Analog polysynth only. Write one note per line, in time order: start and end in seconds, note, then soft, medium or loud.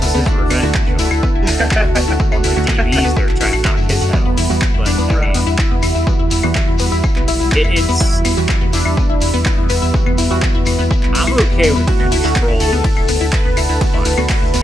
0.00 0.17 B4 loud
0.26 0.89 D4 loud
0.99 1.62 E4 loud
1.71 4.04 F#4 loud
4.13 4.76 B3 loud
4.86 5.49 D4 loud
5.58 7.91 E4 loud
8.01 8.64 E4 loud
8.73 9.36 D4 loud
9.46 11.78 B3 loud
11.87 12.51 F#4 loud
12.60 13.23 A4 loud
13.33 14.62 B4 loud